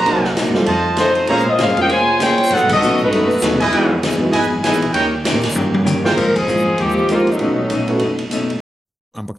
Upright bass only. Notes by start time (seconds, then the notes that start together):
0.05 C2
0.54 muted upright bass stroke
0.67 F2
1.27 A#1
1.76 F2
1.89 F1
2.38 muted upright bass stroke
2.50 B1
3.11 F#1
3.42 D#2
3.72 E1
4.03 D#2
4.33 G#1
4.82 C#2
4.93 D#2
5.55 G2
6.17 G#2
6.78 D#2
7.39 B1
7.69 A#1
8.01 F#1